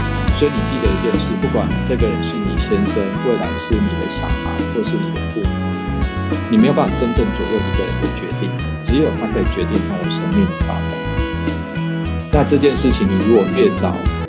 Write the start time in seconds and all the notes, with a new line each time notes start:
Already playing: E2 E3 A3 F#4
0.00 G1 A3 B3 C#4 E4 A4 B4
0.14 C#4
0.27 F#1 F#2 F#3 A3 C#4 E4 F#4 C#5, kick, ride
0.56 A1 A3 B3 C#4 F#4, ride
0.71 C#4
0.85 F#1 F#3 A3 C#4 F#4 B4, kick, ride
1.13 C#2 B3 C#4 F#4 A4, snare, ride
1.18 A3
1.27 C#4
1.42 D#2 C#3 F#3 A3 C#4 E4 A4, ride
1.46 F#4
1.71 B1 A3 B3 C#4 F#4 B4, ride
1.86 C#4
1.99 E2 E3 G#3 B3 E4 G#4, kick, closed hi-hat
2.03 D#4
2.29 E3 G#3 B3 E4, closed hi-hat
2.44 B1
2.57 E3 G#3 B3 D#4 E4 F#4 C#5, kick, closed hi-hat
2.73 E2
2.85 E3 G#3 B3 D#4 E4 D#5, snare, closed hi-hat
3.13 E3 G#3 B3 D#4 E4 G#4 B4, closed hi-hat
3.43 E2 D#4 B4 D#5, closed hi-hat
3.71 E2 E3 G#3 C#4 E4 G#4 B4, kick, closed hi-hat
4.01 E3 G#3 B3 C#4 E4, closed hi-hat
4.16 G#1
4.29 E3 G#3 C#4 E4 C#5, kick, closed hi-hat
4.45 E2
4.58 E3 G#3 B3 C#4 E4 E5, snare, closed hi-hat
4.72 C#4
4.87 E3 G#3 C#4 E4 B4, closed hi-hat
5.15 E2 B3 D#5, closed hi-hat
5.30 C#4
5.43 F#2 C#3 F#3 A3 C#4 E4 G#4, kick, closed hi-hat
5.73 C#3 F#3 A3 C#4, closed hi-hat
5.87 C#2
6.01 C#3 F#3 A3 C#4 E4 F#4 C#5, kick, closed hi-hat
6.16 F#2
6.30 C#3 F#3 A3 C#4 E4 D#5, snare, closed hi-hat
6.59 C#3 F#3 A3 C#4 E4 F#4 C#5, closed hi-hat
6.87 C2 B3 A4 E5, closed hi-hat
7.04 C#4
7.17 B1 B2 F#3 A3 D#4 F#4 A4 B4, kick, closed hi-hat
7.44 B2 F#3 A3 D#4, closed hi-hat
7.59 F#2
7.73 B2 F#3 A3 D#4 F#4 C#5, kick, closed hi-hat
7.88 B1
8.02 B2 F#3 A3 D#4 D#5, snare, closed hi-hat
8.30 B2 C#3 F#3 A3 D#4 B4, closed hi-hat
8.59 D#2 D#3 D#5, closed hi-hat
8.87 E2 E3 G#3 B3 D#4 E4 G#4, kick, closed hi-hat
9.03 B4
9.16 E3 G#3 B3 E4 G#4, closed hi-hat
9.31 B1 F#4
9.44 E3 G#3 B3 D#4 E4 C#5, kick, closed hi-hat
9.59 E2 D#4
9.74 E3 G#3 B3 D#4 E4 D#5, snare, closed hi-hat
9.90 F#4
10.02 E3 G#3 B3 D#4 E4 G#4 B4, closed hi-hat
10.19 A4
10.32 E2 D#4 B4 D#5, closed hi-hat
10.49 C#5
10.59 E2 E3 G#3 C#4 E4 G#4 B4, kick, closed hi-hat
10.64 E4
10.89 E3 G#3 B3 C#4 E4, closed hi-hat
11.05 G#1
11.17 E3 G#3 C#4 E4 C#5, kick, closed hi-hat
11.33 E2
11.46 E3 G#3 C#4 E4 E5, snare, closed hi-hat
11.75 E3 G#3 C#4 E4 B4, closed hi-hat
12.05 E2 B3 D#5, closed hi-hat
12.19 C#4
12.33 F#2 F#3 A3 C#4 E4 F#4 G#4, kick, closed hi-hat
12.62 F#3 A3 C#4 F#4, closed hi-hat
12.76 C#2 G#4
12.90 F#3 A3 C#4 E4 F#4 A4 C#5, kick, closed hi-hat
13.05 F#2 B4
13.19 A2 F#3 A3 C#4 F#4 C#5 D#5, snare, closed hi-hat
13.36 E5
13.47 G#2 F#3 A3 C#4 F#4 C#5, closed hi-hat
13.52 E5
13.64 C#5
13.76 F#2 B4 E5, closed hi-hat
13.93 A4
14.05 E2 E3 G#3 B3 E4 G#4, kick, closed hi-hat
14.21 A4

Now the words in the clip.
所以你记得一件事，不管这个人是你先生，未来是你的小孩，或是你的父母，你没有办法真正左右一个人的决定，只有他可以决定他的生命的发展。那这件事情，你如果越早，